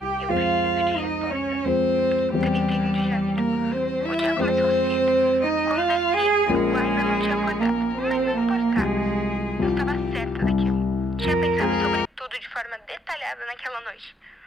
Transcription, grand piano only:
0.00 0.26 C2 soft
0.00 0.27 G3 soft
0.00 0.27 E4 soft
0.00 0.27 A#4 soft
0.30 1.62 F2 soft
0.30 1.62 G#3 soft
0.30 1.62 C4 soft
0.30 1.62 C5 soft
1.65 2.33 F2 soft
1.65 2.33 G#3 soft
1.65 2.33 C4 soft
1.65 2.33 C5 soft
2.34 4.35 E2 soft
2.34 4.35 G3 soft
2.34 4.35 C4 soft
2.34 4.36 C5 soft
4.38 6.45 F2 medium
4.38 6.45 G#3 soft
4.38 6.46 C4 soft
4.38 6.46 C5 soft
6.48 8.73 A#1 medium
6.48 8.74 F3 soft
6.48 8.74 C#4 soft
6.48 8.74 A#4 medium
8.76 9.58 C2 soft
8.76 9.58 F3 soft
8.76 9.58 F4 soft
8.76 9.59 G4 soft
9.59 10.39 C2 soft
9.59 10.39 F3 soft
9.59 10.39 F4 soft
9.59 10.40 G4 soft
10.42 11.19 C2 medium
10.42 11.20 G3 soft
10.42 11.20 E4 soft
10.42 11.20 G4 soft
11.24 11.58 F2 medium
11.60 12.06 G#3 medium
11.60 12.06 C4 medium
11.60 12.06 F4 medium

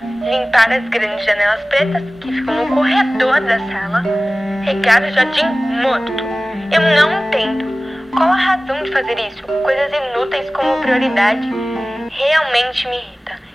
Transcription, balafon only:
0.00 0.44 A#3 medium
0.00 0.66 F5 medium
0.21 0.89 D#5 medium
0.67 1.12 A#3 medium
1.12 1.34 D5 medium
1.57 2.24 D5 medium
1.79 2.24 F3 medium
1.79 2.47 G4 medium
2.24 2.68 C4 medium
2.69 3.15 C4 medium
2.69 3.37 C6 medium
3.37 3.82 G4 medium
3.59 4.27 A5 medium
4.05 4.50 G4 medium
4.05 4.73 D#5 medium
4.27 4.94 D5 medium
4.72 5.18 G4 medium
4.95 5.63 D5 medium
5.40 5.86 A#3 medium
5.40 6.09 A#5 medium
5.63 6.31 F5 medium
6.08 6.54 F4 medium
6.31 6.99 G5 medium
6.76 7.22 F3 medium
6.76 7.45 A4 medium
6.99 7.66 G4 medium
7.44 7.90 C4 medium
7.67 8.35 G4 medium
8.13 8.58 C4 medium
8.13 8.81 C6 medium
8.35 9.03 G5 medium
8.81 9.26 G4 medium
9.03 9.71 A5 medium
9.48 9.94 G4 medium
9.48 10.17 D#5 medium
9.71 10.38 D5 medium
10.16 10.62 G4 medium
10.39 11.07 D5 medium
10.85 11.30 A#3 medium
10.85 11.53 A#5 medium
11.08 11.76 F5 medium
11.53 11.98 F4 medium
11.76 12.09 G5 medium

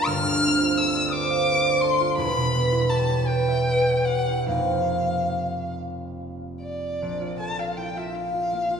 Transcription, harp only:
0.00 0.60 F4 medium
0.00 0.94 D5 medium
0.00 1.29 F5 medium
0.06 2.21 G1 medium
0.25 2.21 D2 medium
0.43 2.21 C4 medium
0.61 1.99 F4 medium
0.78 1.82 A4 medium
0.95 1.64 D5 medium
1.12 1.46 C5 medium
1.30 2.21 F5 medium
1.47 2.21 C5 medium
1.65 2.21 D5 medium
1.83 2.21 A4 medium
2.00 2.21 F4 medium
2.17 4.54 E1 medium
2.17 4.54 E2 medium
2.36 4.54 B2 medium
2.55 4.54 B3 medium
2.72 4.29 E4 medium
2.91 4.08 G4 medium
3.10 3.87 C#5 medium
3.29 3.67 B4 medium
3.49 4.54 E5 medium
3.68 4.54 B4 medium
3.89 4.54 C#5 medium
4.09 4.48 G4 medium
4.30 4.55 E4 medium
4.46 7.03 F2 medium
4.46 8.37 A#3 soft
4.46 7.04 D#4 soft
4.46 7.05 G4 soft
4.50 7.05 F1 soft
4.50 7.05 C5 soft
7.02 8.79 A#1 soft
7.21 7.58 F4 soft
7.40 8.79 A4 soft
7.59 7.96 F4 soft
7.78 8.10 E4 soft
7.97 8.33 F4 soft
8.15 8.47 E4 soft
8.34 8.69 F4 soft
8.52 8.79 A#3 soft
8.71 8.79 F4 soft

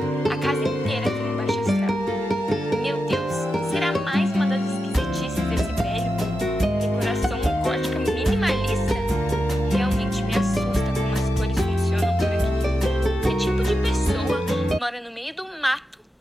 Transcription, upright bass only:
4.94 5.73 D2 medium
5.77 6.56 A1 medium
6.60 7.39 G#1 medium
7.43 8.22 D#2 medium
8.26 9.04 G1 loud
9.09 9.87 D2 medium
9.91 10.70 A1 loud
10.74 11.53 C2 medium
11.57 12.36 F2 loud
12.40 13.19 C2 medium
13.23 14.02 C2 loud
14.06 14.80 F2 medium

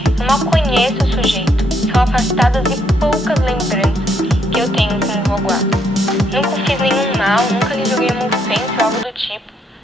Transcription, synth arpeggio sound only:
0.06 0.14 E4 loud
0.18 0.25 A3 medium
0.29 0.37 A3 medium
0.41 0.49 E4 medium
0.53 0.61 A3 medium
0.65 0.73 A3 medium
0.77 0.85 A4 medium
0.88 0.96 A3 medium
1.00 1.08 E4 medium
1.12 1.20 A3 medium
1.24 1.32 D4 medium
1.36 1.44 A3 medium
1.47 1.55 D4 medium
1.59 1.67 A3 medium
1.71 1.79 E4 medium
1.83 1.91 A3 medium
1.95 2.03 F#4 medium
2.07 2.14 A3 medium
2.18 2.26 A3 medium
2.30 2.38 F#4 medium
2.42 2.50 A3 medium
2.54 2.62 A3 medium
2.65 2.73 A#4 medium
2.77 2.85 A3 medium
2.89 2.97 F#4 medium
3.01 3.09 A3 medium
3.13 3.21 E4 medium
3.25 3.33 A3 medium
3.36 3.44 E4 medium
3.48 3.56 A3 medium
3.60 3.68 F#4 medium
3.72 3.80 A3 medium
3.84 3.92 E4 medium
3.96 4.03 G3 medium
4.07 4.15 G3 medium
4.19 4.27 E4 medium
4.31 4.39 G3 medium
4.43 4.51 G3 medium
4.54 4.62 A4 medium
4.66 4.74 G3 medium
4.78 4.86 E4 medium
4.90 4.98 G3 medium
5.02 5.10 D4 medium
5.14 5.21 G3 medium
5.25 5.33 C4 medium
5.37 5.45 G3 medium
5.49 5.57 A#3 medium
5.61 5.69 G3 medium
5.72 5.81 F4 loud
5.84 5.92 G3 medium
5.96 6.04 G3 medium
6.08 6.16 G4 medium
6.20 6.28 G3 medium
6.32 6.40 G3 medium
6.43 6.51 A#4 medium
6.55 6.63 G3 medium
6.67 6.75 F4 medium
6.79 6.87 G3 medium
6.91 6.99 E4 medium
7.03 7.10 G3 medium
7.14 7.22 E4 medium
7.26 7.34 G3 medium
7.38 7.46 F4 medium
7.50 7.58 G3 medium
7.62 7.70 E4 medium
7.74 7.81 A3 medium
7.85 7.93 A3 medium
7.97 8.05 E4 medium
8.09 8.17 A3 medium
8.21 8.29 A3 medium
8.32 8.40 A4 medium
8.44 8.52 A3 medium
8.56 8.64 E4 medium
8.68 8.76 A3 medium
8.80 8.88 D4 medium
8.92 9.00 A3 medium

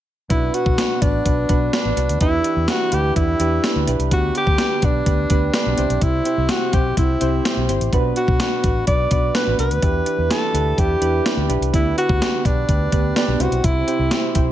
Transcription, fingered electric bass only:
0.30 0.48 B1 medium
0.66 0.75 B1 medium
1.02 1.20 A1 medium
1.26 1.44 B1 medium
1.49 1.67 B1 medium
1.85 1.94 A1 medium
1.96 2.06 C2 medium
2.09 2.18 D2 medium
2.21 2.39 E2 medium
2.56 2.65 E2 medium
2.92 3.10 D2 medium
3.16 3.34 E2 medium
3.39 3.58 E2 medium
3.76 3.85 D2 medium
3.87 3.96 B1 medium
3.99 4.08 C2 medium
4.11 4.29 D2 medium
4.47 4.56 D2 medium
4.82 5.00 B1 medium
5.06 5.24 D2 medium
5.30 5.48 D2 medium
5.66 5.75 B1 medium
5.78 5.87 C2 medium
5.90 5.99 B1 medium
6.02 6.20 C2 medium
6.38 6.47 C2 medium
6.73 6.91 B1 medium
6.97 7.15 C2 medium
7.21 7.39 C2 medium
7.57 7.66 B1 medium
7.68 7.77 G1 medium
7.80 7.89 A1 medium
7.93 8.10 B1 medium
8.28 8.37 B1 medium
8.64 8.82 A1 medium
8.87 9.05 B1 medium
9.11 9.29 B1 medium
9.47 9.56 A1 medium
9.58 9.68 C2 medium
9.71 9.80 D2 medium
9.83 10.01 E2 medium
10.18 10.27 E2 loud
10.54 10.72 D2 medium
10.78 10.96 E2 medium
11.01 11.19 E2 medium
11.37 11.46 D2 medium
11.49 11.58 B1 medium
11.61 11.70 C2 medium
11.73 11.91 D2 medium
12.09 12.18 D2 medium
12.45 12.63 B1 medium
12.69 12.86 D2 medium
12.92 13.10 D2 medium
13.28 13.37 B1 medium
13.40 13.49 C2 medium
13.51 13.60 B1 medium
13.64 13.82 C2 medium
13.99 14.08 C2 medium
14.36 14.51 B1 medium

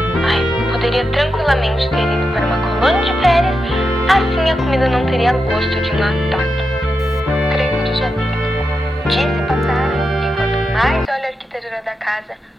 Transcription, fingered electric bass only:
0.13 0.51 E1 medium
0.57 0.96 A1 medium
1.03 1.41 G1 medium
1.47 1.85 C#2 medium
1.91 2.29 D2 medium
2.36 2.80 A#1 medium
2.80 3.18 C2 medium
3.25 3.63 B1 medium
3.69 4.07 C2 medium
4.14 4.52 C2 medium
4.59 4.97 C2 medium
5.03 5.28 E2 medium
5.32 5.45 C2 medium
5.48 5.86 F1 medium
5.92 6.30 D2 medium
6.37 6.75 C2 medium
6.82 7.20 C#2 medium
7.27 7.65 D2 medium
7.71 8.09 A1 medium
8.16 8.60 A1 medium
8.60 8.98 D2 medium
9.05 9.43 D2 medium
9.49 9.88 D2 medium
9.94 10.32 D2 medium
10.38 10.64 A1 medium
10.68 10.81 A#1 medium
10.83 11.05 C2 medium

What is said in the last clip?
Poderia tranquilamente ter ido para uma colônia de férias, assim a comida não teria gosto de enlatado. 13 de janeiro. Dias se passaram e quanto mais olho a arquitetura da casa,